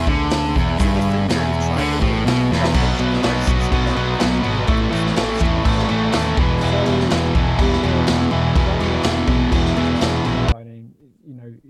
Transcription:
Already playing: G#4 B4 E5
0.07 D2 D3, kick
0.30 G#4 B4 E5, snare, open hi-hat
0.55 E1 E2, kick
0.78 G1 G2 G#4 B4 E5, kick, open hi-hat
1.28 E1 E2 G#4 B4 E5, snare, open hi-hat
1.76 D2 D3 G#4 B4 F#5, open hi-hat
2.01 A1 A2, kick
2.25 B1 B2 G#4 B4 E5, snare, open hi-hat
2.51 E1 E2, snare
2.64 snare
2.73 B1 B2 F#3 B3 F#4 B4 D#5, kick, crash
2.98 B1 B2 F#3 B3 F#4 B4 D#5, crash
3.13 snare
3.23 B1 B2 F#3 B3 F#4 B4 D#5, snare, crash
3.47 B1 B2 F#3 B3, kick, crash
3.71 B1 B2 F#3 B3 F#4 B4 D#5, kick, crash
3.86 snare
3.96 B1 B2 F#3 B3, crash
4.19 B1 B2 F#3 B3 F#4 B4 D#5, snare, crash
4.43 G#1 B2 F#3 B3, crash
4.67 A1 A2 E3 A3 A4 C#5 E5, kick, crash
4.90 A1 A2 E3 A3 A4 C#5 E5, crash
5.06 snare
5.16 A1 A2 E3 A3 A4 C#5 E5, snare, crash
5.40 E2 A2 E3 A3, kick, crash
5.64 A1 A2 E3 A3 A4 C#5 E5, kick, crash
5.78 snare
5.88 A1 A2 E3 A3, crash
6.12 D#2 A2 E3 A3 A4 C#5 E5, snare, crash
6.37 E1 E2 B2 E3 G#4 B4 E5, kick, crash
6.61 E1 E2 B2 E3, crash
6.85 E1 E2 B2 E3 G#4 B4 E5, crash
7.00 snare
7.10 E1 E2 B2 E3 G#4 B4 E5, snare, crash
7.35 E1 E2 B2 E3, kick, crash
7.58 E1 E2 B2 E3 G#4 B4 E5, kick, crash
7.73 snare
7.83 E1 E2 B2 E3, crash
8.07 E1 E2 B2 E3 G#4 B4 E5, snare, crash
8.31 E1 E2 B2 E3, crash
8.54 E1 E2 B2 E3 G#4 B4 E5, kick, crash
8.80 E1 E2 B2 E3 G#4 B4 E5, crash
9.03 E1 E2 B2 E3 G#4 B4 E5, snare, crash
9.27 B1 E2 B2 E3, kick, crash
9.50 E1 E2 B2 E3 G#4 B4 E5, kick, crash
9.65 snare
9.76 E1 E2 B2 E3, crash
9.99 E1 E2 B2 E3 G#4 B4 E5, snare, crash
10.25 A#1 E2 B2 E3, crash
10.47 B1 B2 F#3 F#4 B4 D#5, kick, crash

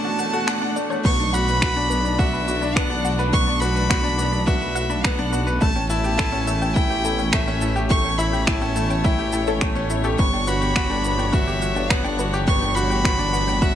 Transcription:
Already playing: D2 B2 E3 A3 C#4 D4 F#4 C#5 A5
0.05 F#4 F#5
0.19 A3 F#5, shaker
0.33 F#4 A4, shaker
0.47 D4 F#5 A5, finger snap, shaker
0.61 D4 F#5
0.76 A3 D5, shaker
0.90 A3 C#5, shaker
1.04 B1 B3 B4 C#6, kick, crash, shaker
1.19 D4 B5, shaker
1.33 F#4 F#5 B5, shaker
1.47 B4 B5, shaker
1.61 F#4 D6, finger snap, kick, shaker
1.76 D4 B5, shaker
1.90 B3 B4, shaker
2.04 D4 B5, shaker
2.19 F#4 E5 F#5, kick, shaker
2.33 B4 B5, shaker
2.47 F#4 D6, shaker
2.62 D4 B5, shaker
2.76 B3 B4 F#5, finger snap, kick, shaker
2.90 D4 B5, shaker
3.04 F#4 F#5, shaker
3.19 B4 B5, shaker
3.32 B3 C#6 D6, kick, shaker
3.47 D4 B5, shaker
3.60 F#4 B4 B5, shaker
3.75 B4 B5, shaker
3.90 F#4 F#5, finger snap, kick, shaker
4.04 D4 B5, shaker
4.18 B3 D6, shaker
4.32 D4 B5, shaker
4.46 F#4 B4 E5, kick, shaker
4.61 B4 B5, shaker
4.75 F#4 F#5, shaker
4.90 D4 B5, shaker
5.03 B3 F#5 D6, finger snap, kick, shaker
5.18 D4 B5, shaker
5.33 F#4 B4, shaker
5.47 B4 B5, shaker
5.61 A1 B2 A3 E5 A5, kick, shaker
5.76 C#4 G5, shaker
5.89 E4 C#5 A5, shaker
6.04 G4 G5, shaker
6.18 E4 A4, finger snap, kick, shaker
6.32 C#4 G5, shaker
6.47 A3 E5, shaker
6.62 C#4 G5, shaker
6.74 E4 G5 A5, kick, shaker
6.90 G4 G5, shaker
7.05 E4 A4, shaker
7.19 C#4 G5, shaker
7.32 A3 E5, finger snap, kick, shaker
7.47 C#4 G5, shaker
7.61 E4 A5, shaker
7.76 G4 G5, shaker
7.89 A3 A4 C#6, kick, shaker
8.04 C#4 G5, shaker
8.18 E4 E5 B5, shaker
8.33 G4 G5, shaker
8.46 E4 A5, finger snap, kick, shaker
8.62 C#4 G5, shaker
8.76 A3 A4, shaker
8.90 C#4 G5, shaker
9.04 E4 E5 G5, kick, shaker
9.19 G4 G5, shaker
9.32 E4 A5, shaker
9.47 C#4 A4, shaker
9.61 A3 C#5, finger snap, kick, shaker
9.75 C#4 C#5, shaker
9.90 E4 E5, shaker
10.04 G4 A4, shaker
10.18 G1 B3 B5 C#6, kick, shaker
10.33 D4 G5, shaker
10.47 E3 F#4 B4 B5, shaker
10.62 A3 G4 D6, shaker
10.75 F#4 F#5, finger snap, kick, shaker
10.90 D4 G5, shaker
11.04 B3 B5, shaker
11.18 D4 G5, shaker
11.32 F#4 B4 E5, kick, shaker
11.47 G4 D6, shaker
11.62 F#4 F#5, shaker
11.76 D4 G5, shaker
11.90 B3 F#5 B5, finger snap, kick, shaker
12.04 D4 G5, shaker
12.19 F#4 B4, shaker
12.33 G4 D6, shaker
12.47 B3 F#5 C#6, kick, shaker
12.61 D4 G5, shaker
12.76 F#4 B5, shaker
12.90 G4 G5, shaker
13.05 F#4 B4, finger snap, kick, shaker
13.19 D4 D6, shaker
13.33 B3 F#5, shaker
13.47 D4 G5, shaker
13.62 F#4 E5 B5, kick, shaker

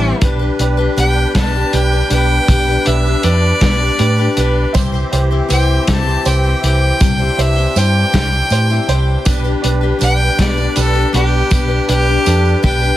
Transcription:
Already playing: A1 E3 G3 C4 D4 E4 G4 C5
0.21 B1 G3 B3 D4 G4 B4, kick, closed hi-hat
0.39 D4 G4 B4
0.59 B1 D4 G4 B4, closed hi-hat
0.77 D4 G4 B4
0.96 B1 B3 D4 G4 B4 G5, closed hi-hat
1.35 B1 B3 D4 G4 B4 A5, kick, snare, closed hi-hat
1.54 D4 G4 B4
1.72 B1 D4 G4 B4 G5, closed hi-hat
1.92 D4 G4 B4
2.10 B1 B3 D4 G4 B4 G5, closed hi-hat
2.14 B4
2.48 B1 B3 D4 G4 B4, kick, closed hi-hat
2.68 D4 G4 B4
2.85 B1 D4 G4 B4 E5, closed hi-hat
3.06 D4 G4 B4
3.23 F2 B3 D4 G4 B4 D5, closed hi-hat
3.61 B1 B3 D4 G4 B4, kick, snare, closed hi-hat
3.81 D4 G4 B4
3.99 A2 D4 G4 B4, closed hi-hat
4.18 D4 G4 B4
4.36 B1 B3 D4 G4 B4, closed hi-hat
4.73 C2 C3 E3 G3 C4 E4 G4 C5, kick, closed hi-hat, tambourine
4.92 C4 E4 G4 C5, tambourine
5.11 C2 E4 G4 C5, closed hi-hat
5.31 C4 E4 G4 C5
5.48 C2 C4 E4 G4 B4 C5 G5, closed hi-hat, tambourine
5.87 C2 C3 G3 C4 E4 G4 C5 A5, kick, snare, closed hi-hat, tambourine
6.06 C4 E4 G4 C5
6.24 C2 E4 G4 C5 G5, closed hi-hat, tambourine
6.43 E4 G4 C5, tambourine
6.48 C4
6.62 C2 C4 E4 G4 B4 G5, closed hi-hat
6.66 C5
7.00 C2 C3 G3 C4 D4 E4 G4 C5, kick, closed hi-hat, tambourine
7.19 C4 E4 G4 C5, tambourine
7.37 C2 E4 G4 C5 E5, closed hi-hat
7.56 C4 E4 G4 C5
7.75 G2 C4 E4 G4 C5 G5, closed hi-hat, tambourine
8.13 C2 C3 G3 C4 E4 G4 C5, kick, snare, closed hi-hat, tambourine
8.32 C4 E4 G4 C5, tambourine
8.50 A2 E4 G4 C5, closed hi-hat, tambourine
8.70 C4 E4 G4 C5, tambourine
8.87 C2 C4 E4 G4 C5, closed hi-hat
9.25 B1 G3 B3 D4 G4 B4, kick, closed hi-hat, tambourine
9.44 D4 G4 B4, tambourine
9.62 B1 D4 G4 B4, closed hi-hat
9.81 D4 G4 B4
9.99 B1 B3 D4 G4 B4, closed hi-hat, tambourine
10.03 G5
10.38 B1 B3 D4 G4 B4 D5, kick, snare, closed hi-hat, tambourine
10.57 D4 G4 B4, tambourine
10.75 B1 D4 G4 A4 B4, closed hi-hat, tambourine
10.94 D4 G4 B4, tambourine
11.13 B1 B3 D4 G4 B4, closed hi-hat
11.50 B1 B3 D4 G4 B4, kick, closed hi-hat, tambourine
11.68 D4 G4 B4
11.88 B1 D4 G4 B4, closed hi-hat
12.07 D4 G4 B4
12.25 F2 B3 D4 G4 A4 B4, closed hi-hat, tambourine
12.45 tambourine
12.63 B1 B3 D4 G4 B4 G5, kick
12.81 D4 G4 B4, tambourine

